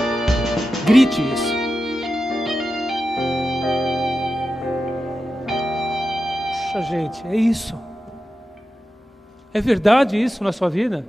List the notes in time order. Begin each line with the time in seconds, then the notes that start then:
Already playing: A#1 A#2 G#4 A#4 D5 A#5
0.00 A#3 D4 F4 G#4 D5
0.28 kick, snare
0.44 snare
0.57 snare
0.73 snare
0.85 D#2 D#3 A#3 D#4 F4 G4 D#5
1.31 A#3 F4 G4 F5
1.45 A#4
2.03 F5
2.30 A#3 F4 G4 D5
2.47 D#5
2.60 F5
2.89 G5
3.16 F1 F2 C4 F4 G4 C5 F5 G5
3.62 C4 F4 G4 D#5
4.61 C4 F4 G4 C5
5.46 D#2 A#3 F4 G4 D#5 F5 G5
5.51 D#5